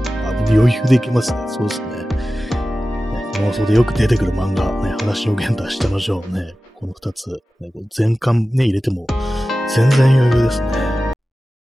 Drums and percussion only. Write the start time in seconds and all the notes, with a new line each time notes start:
0.05 finger snap, closed hi-hat
0.47 closed hi-hat
0.87 closed hi-hat
1.28 kick
1.70 finger snap, closed hi-hat
2.10 kick
2.52 kick, closed hi-hat
3.33 finger snap, closed hi-hat
3.75 closed hi-hat
3.95 kick
4.16 closed hi-hat
4.57 kick
4.99 finger snap, closed hi-hat
5.80 kick, snare
9.09 kick, closed hi-hat
9.91 clap, closed hi-hat
10.32 kick
10.74 closed hi-hat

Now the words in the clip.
あ、余裕でいけますね。そうですね。ねこの放送でよく出てくる漫画、ね、裸足の弦と下の字をね、この二つ、ね、全巻ね、入れても全然余裕ですね。